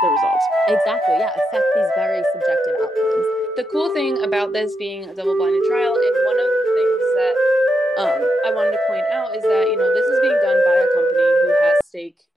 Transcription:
Already playing: A5
0.17 G5
0.34 F#5
0.51 E5
0.68 D5
0.85 E5
1.03 F#5
1.19 E5
1.37 D5
1.54 C5
1.72 D5
1.88 E5
2.23 D5
2.41 C5
2.58 B4
2.78 A4
2.96 A4
3.72 G4
5.24 G4
5.61 A4
5.96 B4
6.14 C5
6.30 B4
6.65 A4
6.99 B4
7.35 C5
7.68 D5
8.03 E5
8.20 B4
8.38 C5
8.57 D5
8.73 E5
9.43 A4
9.78 B4
10.11 C5
10.30 D5
10.46 C5
10.81 B4
11.14 C5
11.48 D5

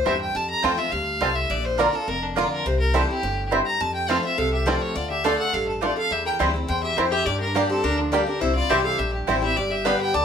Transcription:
0.05 E2 G2 C4 E4 G4 C5 E5 G5
0.21 G5
0.35 F2 A5
0.50 A#5
0.62 E2 F3 A3 C4 F4 C5 G5 A5
0.78 C4 F4 E5
0.92 D2 G2 F5
1.21 C2 A2 C4 F4 C5 A5
1.35 E5
1.50 A#1 A#2 D5
1.65 C5
1.78 D3 A#3 D4 F4 A#4 D5 A#5
1.93 D4 F4 A4
2.08 F1 F2 A#4
2.23 D4
2.36 D3 A#3 D4 F4 D5 A#5
2.52 A#4
2.66 C2 C3 C5
2.80 A#4
2.94 E3 G3 C4 E4 G4 A4 C5 G5
3.09 C4 E4 G4
3.23 G1 A2
3.51 G2 C4 E4 G4 C5 G5
3.66 A#5
3.80 F2 A5
3.95 G5
4.08 F3 A3 C4 F4 C5 F5 A5
4.23 C4 F4 E5
4.38 C2 C3 A4 F5
4.52 G4 E5
4.66 F3 A3 C4 F4 C5 D5 A5
4.80 E4 C#5
4.95 D2 D3 F4 D5
5.10 G4 E5
5.24 D3 A3 D4 F4 A4 D5 F5 A5
5.38 A4 F#5
5.53 A1 G2 A4 F5
5.68 A4, muted resonator guitar played with a steel bar stroke
5.81 F2 A3 D4 F4 D5 A5
5.97 A4 F5
6.11 E2 G4 E5
6.25 A#4 G5
6.39 D2 E3 G3 C4 E4 G4 C5 G5
6.54 C4 E4
6.68 E2 C5 G5
6.83 G4 E5
6.97 F2 C4 E4 G4 C5 G5
7.11 G4 E5
7.25 G2 G4 D5
7.40 D4 A#4
7.55 G3 A#3 D4 G4 D5 G5
7.69 C4 D4 G4 A4
7.83 D2 D3 D4 A#4
7.97 F3 D4
8.12 G3 A#3 D4 G4 D5 G5
8.26 D4 G4 A#4
8.40 C2 C3 E4 C5
8.55 F4 D5
8.69 C2 E3 G3 C4 E4 G4 C5 E5 G5
8.84 A4 F5
8.98 A#1 G2 G4 E5
9.13 G4, muted resonator guitar played with a steel bar stroke
9.27 A1 E3 G3 C4 E4 G4 C5 G5
9.42 C4 E4 G4 E5
9.56 G1 G2 G4 D5
9.70 G4 E5
9.85 D3 G3 B3 D4 G4 B4 D5 F5 G5
10.00 B4 G5
10.14 D2 D3 D5 A5

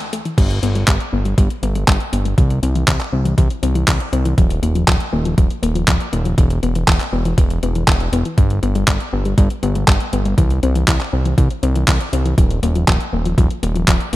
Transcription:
0.00 closed hi-hat
0.13 A3, closed hi-hat
0.25 E3, closed hi-hat
0.38 G1 G3, kick, closed hi-hat, crash
0.50 closed hi-hat
0.63 G1 B3, closed hi-hat
0.75 G3, closed hi-hat
0.88 G1 G3, kick, clap, closed hi-hat
1.00 closed hi-hat
1.13 G1 B3
1.25 G3, closed hi-hat
1.38 G1 G3, kick, closed hi-hat
1.50 closed hi-hat
1.63 G1 B3, closed hi-hat
1.75 G3, closed hi-hat
1.88 G1 G3, kick, clap, closed hi-hat
2.00 closed hi-hat
2.13 G1 B3, closed hi-hat
2.25 G3, closed hi-hat
2.38 C2 E3, kick, closed hi-hat
2.50 closed hi-hat
2.63 C2 C4, closed hi-hat
2.75 E3, closed hi-hat
2.88 C2 E3, kick, clap, closed hi-hat
3.00 clap, closed hi-hat
3.13 C2 C4
3.25 E3, closed hi-hat
3.38 C2 E3, kick, closed hi-hat
3.50 closed hi-hat
3.63 C2 C4, closed hi-hat
3.75 E3, closed hi-hat
3.88 C2 E3, kick, clap, closed hi-hat
4.00 closed hi-hat
4.13 C2 C4, closed hi-hat
4.25 E3, closed hi-hat
4.38 D#1 F3, kick, closed hi-hat
4.50 closed hi-hat
4.63 D#1 A#3, closed hi-hat
4.75 F3, closed hi-hat
4.88 D#1 F3, kick, clap, closed hi-hat
5.00 closed hi-hat
5.13 D#1 A#3
5.25 F3, closed hi-hat
5.38 D#1 F3, kick, closed hi-hat
5.50 closed hi-hat
5.63 D#1 A#3, closed hi-hat
5.75 F3, closed hi-hat
5.88 D#1 F3, kick, clap, closed hi-hat
6.00 closed hi-hat
6.13 D#1 A#3, closed hi-hat
6.25 F3, closed hi-hat
6.38 E1 E3, kick, closed hi-hat
6.50 closed hi-hat
6.63 E1 B3, closed hi-hat
6.75 E3, closed hi-hat
6.88 E1 E3, kick, clap, closed hi-hat
7.00 clap, closed hi-hat
7.13 E1 B3
7.25 E3, closed hi-hat
7.38 E1 E3, kick, closed hi-hat
7.50 closed hi-hat
7.63 E1 B3, closed hi-hat
7.75 E3, closed hi-hat
7.88 E1 E3, kick, clap, closed hi-hat
8.00 closed hi-hat
8.13 E1 B3, closed hi-hat
8.25 E3, closed hi-hat
8.38 G1 G3, kick, closed hi-hat
8.50 closed hi-hat
8.63 G1 B3, closed hi-hat
8.75 G3, closed hi-hat
8.88 G1 G3, kick, clap, closed hi-hat
9.00 closed hi-hat
9.13 G1 B3
9.25 G3, closed hi-hat
9.38 G1 G3, kick, closed hi-hat
9.50 closed hi-hat
9.63 G1 B3, closed hi-hat
9.75 G3, closed hi-hat
9.88 G1 G3, kick, clap, closed hi-hat
10.00 closed hi-hat
10.13 G1 B3, closed hi-hat
10.25 G3, closed hi-hat
10.38 C2 E3, kick, closed hi-hat
10.50 closed hi-hat
10.63 C2 C4, closed hi-hat
10.75 E3, closed hi-hat
10.88 C2 E3, kick, clap, closed hi-hat
11.01 clap, closed hi-hat
11.13 C2 C4
11.25 E3, closed hi-hat
11.38 C2 E3, kick, closed hi-hat
11.51 closed hi-hat
11.63 C2 C4, closed hi-hat
11.75 E3, closed hi-hat
11.88 C2 E3, kick, clap, closed hi-hat
12.01 closed hi-hat
12.13 C2 C4, closed hi-hat
12.25 E3, closed hi-hat
12.38 D#1 F3, kick, closed hi-hat
12.51 closed hi-hat
12.63 D#1 A#3, closed hi-hat
12.75 F3, closed hi-hat
12.88 D#1 F3, kick, clap, closed hi-hat
13.01 closed hi-hat
13.13 D#1 A#3
13.25 F3, closed hi-hat
13.38 D#1 F3, kick, closed hi-hat
13.51 closed hi-hat
13.63 D#1 A#3, closed hi-hat
13.75 F3, closed hi-hat
13.88 D#1 F3, kick, clap, closed hi-hat
14.00 closed hi-hat

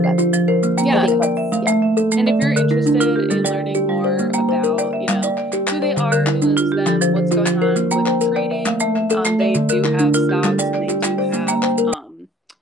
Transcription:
Already playing: F3 C5
0.04 C5
0.18 F4, maracas
0.33 F3, maracas
0.48 A#4 C5
0.63 A#3, maracas
0.77 A#3 G5, maracas
0.92 C5 G5
1.08 A#4, maracas
1.22 D5 G5, maracas
1.37 E5
1.52 A3 F5, maracas
1.67 A3 E5, maracas
1.82 E5
1.97 A4, maracas
2.12 A3, maracas
2.26 D5 E5
2.41 D3, maracas
2.56 D3 A#4, maracas
2.71 E4 A#4
2.86 D4, maracas
3.00 F4 A#4, maracas
3.16 G4
3.30 G3 A4, maracas
3.45 G3 D5, maracas
3.75 G4, maracas
3.89 G3
4.04 C5 D5
4.19 A#3, maracas
4.33 A#3 G5, maracas
4.49 C5 G5
4.63 A#4, maracas
4.78 D5 G5, maracas
4.93 E5
5.08 G3 F5, clap, maracas
5.22 G3 D5, maracas
5.38 D5, clap
5.52 G4, clap, maracas
5.67 G3, clap, maracas
5.82 C5 D5
5.97 D3, clap, maracas
6.12 D3 A#4, maracas
6.27 E4, clap
6.42 D4, maracas
6.57 F4, maracas
6.72 G4
6.86 F3 A4, clap, maracas
7.01 F3 C5, maracas
7.16 C5
7.31 F4, clap, maracas
7.46 F3, clap, maracas
7.62 A#4 C5
7.76 A#3, clap, maracas
7.91 A#3 G5, maracas
8.06 C5 G5, clap
8.21 A#4, maracas
8.36 D5 G5
8.51 E5
8.65 A3 F5, clap, maracas
8.80 A3 E5, maracas
8.95 E5, clap
9.10 A4, clap, maracas
9.25 A3, clap, maracas
9.40 D5 E5
9.54 D3, clap, maracas
9.69 D3 A#4, maracas
9.84 E4 A#4, clap
9.99 D4, maracas
10.14 F4 A#4, maracas
10.29 G4
10.44 G3 A4, clap, maracas
10.59 G3 D5, clap, maracas
10.74 D5, clap
10.88 G4, clap, maracas
11.03 G3, clap, maracas
11.18 C5 D5
11.33 A#3, clap, maracas
11.48 A#3 G5, clap, maracas
11.63 C5 G5, clap
11.78 A#4, maracas

